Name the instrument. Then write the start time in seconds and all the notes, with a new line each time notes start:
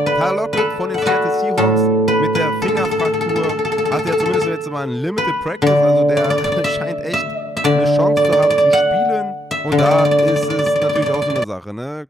guzheng
Already playing: D3 D5 E5
0.06 B4
0.53 B4
0.57 A4
0.94 E5 F#5
1.02 B4 D5
1.07 F#4 A4
1.58 A2 A4
2.08 B4
2.35 B4
2.62 A4
2.68 A4
2.77 A4
2.85 A4
2.91 A4
2.99 A4
3.05 A4
3.14 A4
3.21 A4
3.29 A4
3.36 A4
3.43 A4
3.49 A4
3.59 A4
3.65 A4
3.72 A4
3.78 A4
3.85 A4
3.92 A4
3.99 A4
4.07 A4
4.12 A4
4.20 A4
4.26 A4
4.33 A4
4.41 A4
5.18 B4
5.62 D3
5.67 D5
6.17 D5
6.24 D5
6.30 D5
6.38 D5
6.44 D5
6.52 D5
6.64 E5
7.13 E5
7.40 D5
7.57 E5
7.64 D3 D5
8.17 D5
8.25 D5
8.32 D5
8.42 D5
8.50 D5
8.58 D5
8.73 F#5
9.51 E5
9.72 D3
9.78 D5
9.86 D5
9.91 D5
9.98 D5
10.05 D5
10.11 D5
10.18 D5
10.28 D5
10.36 D5
10.43 D5
10.50 D5
10.59 D5
10.66 D5
10.76 D5
10.81 D5
10.89 D5
10.95 D5
11.02 D5
11.14 D5
11.22 D5
11.30 D5
11.36 D5